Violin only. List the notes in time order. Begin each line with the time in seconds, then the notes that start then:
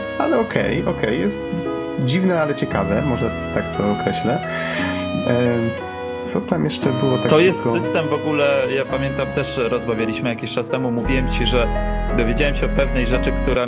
Already playing: C#5
0.58 B4
2.37 D#5
2.71 E5
3.74 F#5
4.43 E5
4.78 D#5
5.46 C#5
5.78 B4
6.82 D#5
7.49 A#4
7.84 B4
8.90 C#5
11.05 G#4
12.10 C#5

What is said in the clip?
ale okej, okay. Okay. Jest dziwne, ale ciekawe, może tak to określę. Co tam jeszcze było takiego? To jest system w ogóle, ja pamiętam też rozmawialiśmy jakiś czas temu, mówiłem ci, że dowiedziałem się o pewnej rzeczy, która